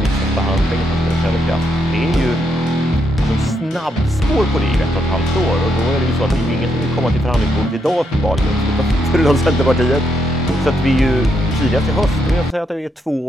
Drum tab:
CC |x-x-x-x-x-x-x-x-|x-x-x-x-x-x-x-x-|x-x-x-x-x-x-x-x-|
SD |--------o-----o-|--------o-----o-|--------o-----o-|
BD |o-o-----o---o---|o-o-----o---o---|o-o-------oo--oo|